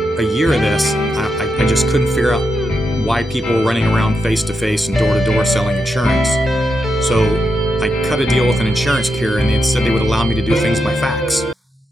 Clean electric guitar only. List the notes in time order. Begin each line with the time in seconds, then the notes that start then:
0.46 G3 C4 E4
0.83 A2 G3 C4 E4
1.57 A2 G3 C4 E4
2.70 G3 C4 E4
3.43 G3 C4 E4
3.81 A2 G3 C4 E4
4.92 G3 C4 E4
5.29 A2 G3 C4 E4
6.04 A2 G3 C4 E4
7.17 G3 C4 E4
7.91 G3 C4 E4
8.27 A2 G3 C4 E4
9.38 G3 C4 E4
9.75 A2 G3 C4 E4
10.49 D3 A3 C4 F4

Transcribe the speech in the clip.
a year of this, I, I just couldn't figure out why people were running around face to face and door to door selling insurance. So I cut a deal with an insurance carrier and they said they would allow me to do things by fax.